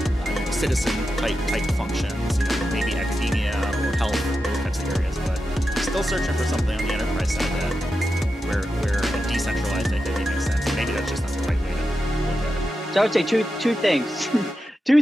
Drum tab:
HH |x---x-x-x---xxxxx---x-x-x---oxxx|x---x-x-x---xxxxx---x-x-x---oxxx|x---x-x-x---xxxxx---x-x-x---oxxx|x---x-x-x---xxxxx---x-x-x---oxxx|
SD |------r---------o-----r---------|----------------o-r-------------|------r---------o-----r-r-------|----------------o-r-------------|
BD |o-----------o-------------------|o-----o-----o-------------------|o-----------o-------------o-----|o-----o-----o-------------------|

HH |x---x-x-x---xxxxx---x-x-x---oxxx|x---x-x-x---xxxxx---x-x-x---oxxx|x---x-x-x---xxxxx---x-x-x---oxxx|--------------------------------|
SD |------r---------o-----r---------|----------------o-r-------------|------r---------o-----r-r-------|--------------------------------|
BD |o-----------o-------------------|o-----o-----o-------------------|o-----------o-------------o-----|o-------------------------------|

HH |--------------------------------|
SD |--------------------------------|
BD |--------------------------------|